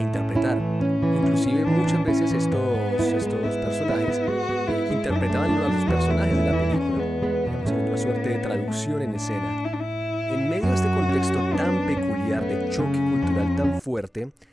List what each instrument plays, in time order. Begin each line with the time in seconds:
Already playing: nylon-string guitar A2, cello A3
0.14 nylon-string guitar C#4
0.35 nylon-string guitar C#4 E4
0.60 nylon-string guitar E3
0.81 cello C#4, nylon-string guitar C#4
1.02 nylon-string guitar E3
1.23 nylon-string guitar C#4 E4
1.46 nylon-string guitar C#4
1.64 nylon-string guitar E3, cello D4
1.87 nylon-string guitar C#4
2.07 cello C#4, nylon-string guitar C#4 E4
2.30 nylon-string guitar E3
2.52 nylon-string guitar G#2, cello B3
2.74 nylon-string guitar B3
2.99 nylon-string guitar B3 E4
3.22 nylon-string guitar G#3
3.44 nylon-string guitar B3, cello E4
3.67 nylon-string guitar G#3
3.89 nylon-string guitar B3 E4
4.08 nylon-string guitar B3
4.28 nylon-string guitar G#3, cello F#4
4.49 nylon-string guitar B3
4.68 nylon-string guitar B3 E4, cello E4
4.90 nylon-string guitar G#3
5.09 nylon-string guitar F#2, cello D4
5.16 cello E4
5.21 cello D4
5.30 nylon-string guitar A3
5.49 nylon-string guitar A3 D4
5.68 nylon-string guitar F#3
5.88 nylon-string guitar E2, cello F#4
6.11 nylon-string guitar A3, cello E4
6.32 nylon-string guitar A3 C#4
6.52 nylon-string guitar E3
6.75 nylon-string guitar E2, cello C#4
6.97 nylon-string guitar G#3, cello B3
7.22 nylon-string guitar G#3 B3
7.47 nylon-string guitar B2
7.65 nylon-string guitar A2 A3 C#4
7.69 cello B3
8.68 cello A3
9.16 cello D4
9.65 cello E4
9.73 cello D4
9.80 cello E4
10.63 nylon-string guitar F#2, cello F#4
11.09 nylon-string guitar C#4
11.53 nylon-string guitar B3, cello D4
11.97 nylon-string guitar C#4, cello C#4
12.39 nylon-string guitar A3, cello B3
12.79 nylon-string guitar C#3, cello C#4
13.22 nylon-string guitar F2
13.64 nylon-string guitar C#4